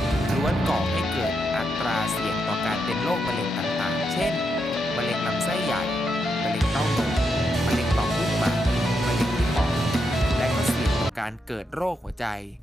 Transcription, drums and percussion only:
0, 0, Header, 1, 2, 480
1, 0, Start_track
1, 0, Tempo, 370599
1, 861, Time_signature, 4, 2, 24, 8
1, 14369, End_track
2, 0, Start_track
2, 0, Title_t, "Drums"
2, 134, Note_on_c, 9, 46, 55
2, 140, Note_on_c, 9, 36, 83
2, 264, Note_off_c, 9, 46, 0
2, 270, Note_off_c, 9, 36, 0
2, 372, Note_on_c, 9, 54, 102
2, 378, Note_on_c, 9, 48, 61
2, 501, Note_off_c, 9, 54, 0
2, 508, Note_off_c, 9, 48, 0
2, 620, Note_on_c, 9, 43, 85
2, 749, Note_off_c, 9, 43, 0
2, 8561, Note_on_c, 9, 36, 119
2, 8566, Note_on_c, 9, 49, 112
2, 8690, Note_off_c, 9, 36, 0
2, 8696, Note_off_c, 9, 49, 0
2, 8803, Note_on_c, 9, 46, 63
2, 8933, Note_off_c, 9, 46, 0
2, 9025, Note_on_c, 9, 54, 97
2, 9039, Note_on_c, 9, 46, 82
2, 9043, Note_on_c, 9, 38, 111
2, 9155, Note_off_c, 9, 54, 0
2, 9168, Note_off_c, 9, 46, 0
2, 9172, Note_off_c, 9, 38, 0
2, 9278, Note_on_c, 9, 57, 106
2, 9281, Note_on_c, 9, 36, 102
2, 9407, Note_off_c, 9, 57, 0
2, 9411, Note_off_c, 9, 36, 0
2, 9761, Note_on_c, 9, 46, 67
2, 9890, Note_off_c, 9, 46, 0
2, 9982, Note_on_c, 9, 54, 94
2, 10003, Note_on_c, 9, 46, 93
2, 10007, Note_on_c, 9, 38, 115
2, 10111, Note_off_c, 9, 54, 0
2, 10133, Note_off_c, 9, 46, 0
2, 10137, Note_off_c, 9, 38, 0
2, 10241, Note_on_c, 9, 46, 68
2, 10242, Note_on_c, 9, 36, 107
2, 10371, Note_off_c, 9, 46, 0
2, 10372, Note_off_c, 9, 36, 0
2, 10487, Note_on_c, 9, 46, 98
2, 10616, Note_off_c, 9, 46, 0
2, 10721, Note_on_c, 9, 46, 71
2, 10850, Note_off_c, 9, 46, 0
2, 10946, Note_on_c, 9, 54, 94
2, 10959, Note_on_c, 9, 46, 92
2, 10963, Note_on_c, 9, 38, 111
2, 11076, Note_off_c, 9, 54, 0
2, 11088, Note_off_c, 9, 46, 0
2, 11092, Note_off_c, 9, 38, 0
2, 11204, Note_on_c, 9, 36, 113
2, 11210, Note_on_c, 9, 46, 66
2, 11334, Note_off_c, 9, 36, 0
2, 11339, Note_off_c, 9, 46, 0
2, 11450, Note_on_c, 9, 46, 79
2, 11579, Note_off_c, 9, 46, 0
2, 11686, Note_on_c, 9, 46, 62
2, 11816, Note_off_c, 9, 46, 0
2, 11916, Note_on_c, 9, 54, 93
2, 11927, Note_on_c, 9, 46, 90
2, 11931, Note_on_c, 9, 38, 116
2, 12045, Note_off_c, 9, 54, 0
2, 12057, Note_off_c, 9, 46, 0
2, 12061, Note_off_c, 9, 38, 0
2, 12159, Note_on_c, 9, 36, 91
2, 12166, Note_on_c, 9, 46, 65
2, 12289, Note_off_c, 9, 36, 0
2, 12295, Note_off_c, 9, 46, 0
2, 12396, Note_on_c, 9, 36, 124
2, 12403, Note_on_c, 9, 46, 81
2, 12526, Note_off_c, 9, 36, 0
2, 12533, Note_off_c, 9, 46, 0
2, 12642, Note_on_c, 9, 46, 58
2, 12771, Note_off_c, 9, 46, 0
2, 12868, Note_on_c, 9, 54, 98
2, 12874, Note_on_c, 9, 46, 84
2, 12878, Note_on_c, 9, 38, 117
2, 12998, Note_off_c, 9, 54, 0
2, 13004, Note_off_c, 9, 46, 0
2, 13008, Note_off_c, 9, 38, 0
2, 13115, Note_on_c, 9, 46, 62
2, 13228, Note_on_c, 9, 36, 94
2, 13244, Note_off_c, 9, 46, 0
2, 13350, Note_off_c, 9, 36, 0
2, 13350, Note_on_c, 9, 36, 101
2, 13355, Note_on_c, 9, 46, 87
2, 13479, Note_off_c, 9, 36, 0
2, 13484, Note_off_c, 9, 46, 0
2, 13595, Note_on_c, 9, 46, 64
2, 13724, Note_off_c, 9, 46, 0
2, 13817, Note_on_c, 9, 54, 95
2, 13830, Note_on_c, 9, 46, 87
2, 13834, Note_on_c, 9, 38, 118
2, 13947, Note_off_c, 9, 54, 0
2, 13959, Note_off_c, 9, 46, 0
2, 13963, Note_off_c, 9, 38, 0
2, 14056, Note_on_c, 9, 57, 106
2, 14063, Note_on_c, 9, 36, 110
2, 14186, Note_off_c, 9, 57, 0
2, 14192, Note_off_c, 9, 36, 0
2, 14369, End_track
0, 0, End_of_file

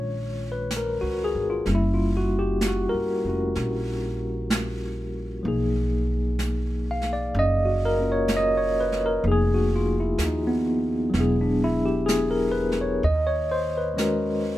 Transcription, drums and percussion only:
0, 0, Header, 1, 2, 480
1, 0, Start_track
1, 0, Key_signature, -6, "minor"
1, 0, Tempo, 947867
1, 842, Time_signature, 4, 2, 24, 8
1, 7383, End_track
2, 0, Start_track
2, 0, Title_t, "Drums"
2, 358, Note_on_c, 9, 25, 40
2, 358, Note_on_c, 9, 38, 43
2, 358, Note_on_c, 9, 44, 53
2, 408, Note_off_c, 9, 38, 0
2, 408, Note_off_c, 9, 44, 0
2, 839, Note_off_c, 9, 25, 0
2, 839, Note_on_c, 9, 25, 36
2, 839, Note_on_c, 9, 38, 31
2, 890, Note_off_c, 9, 38, 0
2, 1322, Note_off_c, 9, 25, 0
2, 1322, Note_on_c, 9, 25, 35
2, 1322, Note_on_c, 9, 38, 46
2, 1322, Note_on_c, 9, 44, 51
2, 1373, Note_off_c, 9, 38, 0
2, 1373, Note_off_c, 9, 44, 0
2, 1800, Note_off_c, 9, 25, 0
2, 1800, Note_on_c, 9, 25, 41
2, 1800, Note_on_c, 9, 38, 30
2, 1850, Note_off_c, 9, 38, 0
2, 2280, Note_off_c, 9, 25, 0
2, 2280, Note_on_c, 9, 25, 42
2, 2280, Note_on_c, 9, 38, 49
2, 2280, Note_on_c, 9, 44, 53
2, 2331, Note_off_c, 9, 38, 0
2, 2331, Note_off_c, 9, 44, 0
2, 2760, Note_off_c, 9, 25, 0
2, 2760, Note_on_c, 9, 25, 40
2, 3235, Note_off_c, 9, 25, 0
2, 3235, Note_on_c, 9, 25, 42
2, 3235, Note_on_c, 9, 38, 46
2, 3235, Note_on_c, 9, 44, 52
2, 3286, Note_off_c, 9, 38, 0
2, 3286, Note_off_c, 9, 44, 0
2, 3553, Note_on_c, 9, 38, 27
2, 3603, Note_off_c, 9, 38, 0
2, 3718, Note_off_c, 9, 25, 0
2, 3718, Note_on_c, 9, 25, 37
2, 4194, Note_off_c, 9, 25, 0
2, 4194, Note_on_c, 9, 25, 35
2, 4194, Note_on_c, 9, 38, 50
2, 4194, Note_on_c, 9, 44, 52
2, 4244, Note_off_c, 9, 38, 0
2, 4244, Note_off_c, 9, 44, 0
2, 4518, Note_on_c, 9, 38, 28
2, 4569, Note_off_c, 9, 38, 0
2, 4680, Note_off_c, 9, 25, 0
2, 4680, Note_on_c, 9, 25, 35
2, 5158, Note_off_c, 9, 25, 0
2, 5158, Note_on_c, 9, 25, 36
2, 5158, Note_on_c, 9, 38, 49
2, 5158, Note_on_c, 9, 44, 59
2, 5208, Note_off_c, 9, 38, 0
2, 5208, Note_off_c, 9, 44, 0
2, 5639, Note_off_c, 9, 25, 0
2, 5639, Note_on_c, 9, 25, 33
2, 5639, Note_on_c, 9, 38, 30
2, 5690, Note_off_c, 9, 38, 0
2, 6119, Note_off_c, 9, 25, 0
2, 6119, Note_on_c, 9, 25, 37
2, 6119, Note_on_c, 9, 38, 48
2, 6119, Note_on_c, 9, 44, 57
2, 6170, Note_off_c, 9, 38, 0
2, 6170, Note_off_c, 9, 44, 0
2, 6440, Note_on_c, 9, 38, 27
2, 6490, Note_off_c, 9, 38, 0
2, 6600, Note_off_c, 9, 25, 0
2, 6600, Note_on_c, 9, 25, 45
2, 7080, Note_off_c, 9, 25, 0
2, 7080, Note_on_c, 9, 25, 38
2, 7080, Note_on_c, 9, 38, 45
2, 7080, Note_on_c, 9, 44, 54
2, 7131, Note_off_c, 9, 38, 0
2, 7131, Note_off_c, 9, 44, 0
2, 7383, Note_off_c, 9, 25, 0
2, 7383, End_track
0, 0, End_of_file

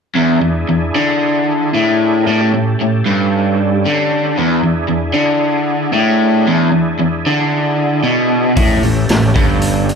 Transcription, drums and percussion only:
0, 0, Header, 1, 2, 480
1, 0, Start_track
1, 0, Tempo, 526778
1, 139, Time_signature, 4, 2, 24, 8
1, 9071, End_track
2, 0, Start_track
2, 0, Title_t, "Drums"
2, 7804, Note_on_c, 9, 46, 62
2, 7808, Note_on_c, 9, 36, 95
2, 7895, Note_off_c, 9, 46, 0
2, 7899, Note_off_c, 9, 36, 0
2, 8044, Note_on_c, 9, 46, 43
2, 8135, Note_off_c, 9, 46, 0
2, 8282, Note_on_c, 9, 46, 65
2, 8293, Note_on_c, 9, 38, 103
2, 8373, Note_off_c, 9, 46, 0
2, 8384, Note_off_c, 9, 38, 0
2, 8524, Note_on_c, 9, 46, 46
2, 8526, Note_on_c, 9, 36, 94
2, 8615, Note_off_c, 9, 46, 0
2, 8617, Note_off_c, 9, 36, 0
2, 8761, Note_on_c, 9, 46, 66
2, 8852, Note_off_c, 9, 46, 0
2, 9011, Note_on_c, 9, 46, 48
2, 9071, Note_off_c, 9, 46, 0
2, 9071, End_track
0, 0, End_of_file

